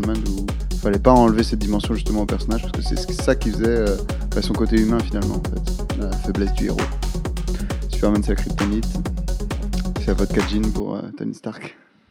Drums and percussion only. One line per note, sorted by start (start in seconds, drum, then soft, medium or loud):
0.03 kick loud
0.03 closed hi-hat medium
0.03 shaker medium
0.15 snare loud
0.15 closed hi-hat medium
0.15 mid tom medium
0.15 shaker medium
0.26 open hi-hat loud
0.38 closed hi-hat medium
0.38 shaker medium
0.48 kick loud
0.48 snare loud
0.48 closed hi-hat medium
0.48 shaker medium
0.60 closed hi-hat medium
0.71 open hi-hat loud
0.71 shaker medium
0.83 closed hi-hat medium
0.93 kick loud
0.93 closed hi-hat medium
0.93 shaker medium
1.05 closed hi-hat medium
1.16 open hi-hat loud
1.16 shaker medium
1.28 closed hi-hat medium
1.28 mid tom medium
1.39 kick loud
1.39 snare loud
1.39 closed hi-hat medium
1.39 shaker medium
1.50 closed hi-hat medium
1.61 open hi-hat loud
1.61 shaker medium
1.73 closed hi-hat medium
1.73 mid tom medium
1.84 kick loud
1.84 closed hi-hat medium
1.84 shaker medium
1.95 closed hi-hat medium
1.95 mid tom medium
2.06 open hi-hat loud
2.06 shaker medium
2.18 closed hi-hat medium
2.29 kick loud
2.29 snare loud
2.29 closed hi-hat medium
2.29 shaker medium
2.40 closed hi-hat medium
2.51 open hi-hat loud
2.51 shaker medium
2.63 closed hi-hat medium
2.74 kick loud
2.74 closed hi-hat medium
2.74 open hi-hat medium
2.86 closed hi-hat medium
2.96 open hi-hat loud
2.96 shaker medium
3.08 open hi-hat medium
3.08 mid tom medium
3.19 kick loud
3.19 snare loud
3.19 closed hi-hat medium
3.19 shaker medium
3.31 closed hi-hat medium
3.42 open hi-hat loud
3.42 shaker medium
3.53 closed hi-hat medium
3.53 mid tom medium
3.64 kick loud
3.64 closed hi-hat medium
3.64 shaker medium
3.76 closed hi-hat medium
3.76 mid tom medium
3.87 open hi-hat loud
3.87 shaker medium
3.99 closed hi-hat medium
4.09 kick loud
4.09 snare loud
4.09 closed hi-hat medium
4.09 shaker medium
4.21 closed hi-hat medium
4.32 open hi-hat loud
4.32 shaker medium
4.44 closed hi-hat medium
4.54 kick loud
4.54 closed hi-hat medium
4.54 shaker medium
4.66 closed hi-hat medium
4.77 open hi-hat loud
4.77 shaker medium
4.89 closed hi-hat medium
4.89 mid tom loud
5.00 kick loud
5.00 snare loud
5.00 closed hi-hat medium
5.00 shaker medium
5.11 closed hi-hat medium
5.22 open hi-hat loud
5.22 shaker medium
5.34 closed hi-hat medium
5.34 mid tom medium
5.45 kick loud
5.45 closed hi-hat medium
5.45 shaker medium
5.56 closed hi-hat medium
5.56 mid tom medium
5.67 open hi-hat loud
5.67 shaker medium
5.79 closed hi-hat medium
5.90 kick loud
5.90 snare loud
5.90 closed hi-hat medium
5.90 shaker medium
6.02 closed hi-hat medium
6.12 open hi-hat loud
6.12 shaker medium
6.24 closed hi-hat soft
6.35 kick loud
6.35 closed hi-hat medium
6.35 open hi-hat medium
6.47 closed hi-hat medium
6.57 open hi-hat loud
6.57 shaker medium
6.69 open hi-hat medium
6.69 mid tom loud
6.80 kick loud
6.80 snare loud
6.80 clap loud
6.80 closed hi-hat medium
6.80 shaker medium
6.92 closed hi-hat soft
7.03 snare loud
7.03 open hi-hat loud
7.03 shaker medium
7.14 closed hi-hat medium
7.14 mid tom loud
7.25 kick loud
7.25 closed hi-hat medium
7.25 shaker medium
7.37 snare loud
7.37 closed hi-hat medium
7.37 mid tom medium
7.37 shaker medium
7.48 open hi-hat loud
7.59 closed hi-hat medium
7.59 shaker medium
7.70 kick loud
7.70 snare loud
7.70 closed hi-hat medium
7.70 shaker medium
7.82 closed hi-hat medium
7.93 open hi-hat loud
7.93 shaker medium
8.04 closed hi-hat medium
8.15 kick loud
8.15 closed hi-hat medium
8.15 shaker medium
8.27 closed hi-hat soft
8.38 open hi-hat loud
8.38 shaker medium
8.50 closed hi-hat medium
8.50 mid tom loud
8.60 kick loud
8.60 snare loud
8.60 clap loud
8.60 closed hi-hat medium
8.60 shaker medium
8.72 closed hi-hat soft
8.83 open hi-hat loud
8.83 shaker medium
8.95 closed hi-hat medium
8.95 mid tom loud
9.05 kick loud
9.05 closed hi-hat medium
9.05 shaker medium
9.17 closed hi-hat medium
9.17 mid tom medium
9.28 open hi-hat loud
9.28 shaker medium
9.40 closed hi-hat medium
9.51 kick loud
9.51 snare loud
9.51 closed hi-hat medium
9.51 shaker medium
9.62 closed hi-hat medium
9.73 open hi-hat loud
9.73 shaker medium
9.85 closed hi-hat medium
9.96 kick loud
9.96 closed hi-hat medium
9.96 open hi-hat medium
10.08 closed hi-hat medium
10.18 open hi-hat loud
10.18 shaker medium
10.30 open hi-hat medium
10.30 mid tom loud
10.41 kick loud
10.41 snare loud
10.41 clap loud
10.41 closed hi-hat medium
10.41 shaker medium
10.53 closed hi-hat medium
10.63 open hi-hat loud
10.63 shaker medium
10.75 closed hi-hat medium
10.75 mid tom medium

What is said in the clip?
Man, où il fallait pas enlever cette dimension justement au personnage parce que c'est ce- ça qui faisait euh, bah, son côté humain finalement, en fait, la faiblesse du héros. Superman, c'est la kryptonite. C'est la vodka gin pour euh, Tony Stark.